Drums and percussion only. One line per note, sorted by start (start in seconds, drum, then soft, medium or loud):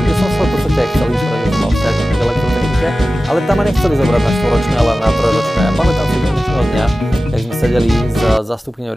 0.06 kick medium
0.06 snare medium
0.06 low conga medium
0.06 claves medium
0.17 closed hi-hat medium
0.17 shekere medium
0.31 closed hi-hat soft
0.43 kick medium
0.43 open hi-hat medium
0.43 high conga medium
0.43 low conga medium
0.43 shekere soft
0.57 snare medium
0.57 closed hi-hat soft
0.57 claves medium
0.68 kick medium
0.68 closed hi-hat medium
0.68 high conga medium
0.68 shekere medium
0.93 kick medium
0.93 snare medium
0.93 closed hi-hat soft
0.93 high conga medium
0.93 claves medium
0.93 shekere soft
1.07 snare soft
1.07 closed hi-hat soft
1.18 closed hi-hat medium
1.18 shekere medium
1.45 closed hi-hat medium
1.45 high conga medium
1.45 low conga medium
1.45 claves medium
1.45 shekere soft
1.59 snare medium
1.59 high conga medium
1.69 kick loud
1.69 closed hi-hat medium
1.69 claves medium
1.69 shekere medium
1.95 snare medium
1.95 closed hi-hat soft
1.95 high conga medium
1.95 shekere soft
2.11 kick medium
2.11 snare medium
2.11 claves medium
2.22 closed hi-hat medium
2.22 shekere medium
2.36 closed hi-hat soft
2.48 kick medium
2.48 open hi-hat medium
2.48 high conga medium
2.48 low conga medium
2.48 shekere soft
2.61 snare medium
2.61 closed hi-hat soft
2.61 claves medium
2.73 kick medium
2.73 closed hi-hat medium
2.73 shekere medium
2.87 closed hi-hat soft
2.99 kick medium
2.99 snare medium
2.99 closed hi-hat medium
2.99 high conga medium
2.99 claves medium
2.99 shekere soft
3.13 snare soft
3.13 closed hi-hat soft
3.24 closed hi-hat medium
3.24 shekere medium
3.39 closed hi-hat soft
3.51 closed hi-hat medium
3.51 high conga medium
3.51 low conga medium
3.51 claves medium
3.51 shekere soft
3.64 snare medium
3.64 closed hi-hat soft
3.64 high conga medium
3.76 kick loud
3.76 closed hi-hat medium
3.76 claves medium
3.76 shekere medium
4.02 snare medium
4.02 closed hi-hat medium
4.02 high conga medium
4.02 shekere soft
4.15 kick medium
4.15 snare medium
4.15 high conga medium
4.15 claves medium
4.27 closed hi-hat medium
4.27 shekere medium
4.42 closed hi-hat soft
4.54 kick medium
4.54 snare soft
4.54 open hi-hat medium
4.54 high conga medium
4.54 low conga medium
4.54 shekere soft
4.68 snare medium
4.68 closed hi-hat soft
4.68 claves medium
4.80 kick medium
4.80 closed hi-hat medium
4.80 shekere medium
5.06 kick medium
5.06 snare medium
5.06 closed hi-hat medium
5.06 high conga medium
5.06 claves medium
5.06 shekere soft
5.21 snare soft
5.21 closed hi-hat soft
5.32 closed hi-hat medium
5.32 shekere medium
5.47 snare soft
5.57 closed hi-hat medium
5.57 high conga medium
5.57 low conga medium
5.57 claves medium
5.57 shekere soft
5.72 snare medium
5.72 high conga medium
5.83 kick loud
5.83 snare soft
5.83 closed hi-hat medium
5.83 claves medium
5.83 shekere medium
6.09 snare medium
6.09 closed hi-hat soft
6.09 high conga medium
6.09 shekere soft
6.23 kick medium
6.23 snare medium
6.23 claves medium
6.36 closed hi-hat medium
6.36 shekere medium
6.49 closed hi-hat soft
6.60 kick medium
6.60 snare soft
6.60 open hi-hat medium
6.60 high conga medium
6.60 low conga medium
6.60 shekere soft
6.75 snare medium
6.75 closed hi-hat soft
6.75 claves medium
6.87 kick medium
6.87 closed hi-hat medium
6.87 high conga medium
6.87 shekere loud
7.00 closed hi-hat soft
7.12 kick medium
7.12 snare medium
7.12 closed hi-hat medium
7.12 high conga medium
7.12 claves medium
7.12 shekere soft
7.26 snare soft
7.26 closed hi-hat soft
7.37 closed hi-hat medium
7.37 shekere loud
7.52 closed hi-hat soft
7.63 closed hi-hat medium
7.63 high conga medium
7.63 low conga medium
7.63 claves medium
7.63 shekere soft
7.77 snare medium
7.77 closed hi-hat soft
7.77 high conga medium
7.88 kick loud
7.88 closed hi-hat medium
7.88 claves medium
7.88 shekere medium
8.14 snare medium
8.14 closed hi-hat soft
8.14 high conga medium
8.14 shekere soft
8.28 kick medium
8.28 snare medium
8.28 high conga medium
8.28 claves medium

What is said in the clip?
kde som v podstate aj chcel ísť, pretože som mal vzťah k elektrotechnike, ale tam ma nechceli zobrať na štvoročné, ale na trojročné. A pamätám si do dnešného dňa, jak sme sedeli s zastupkyňou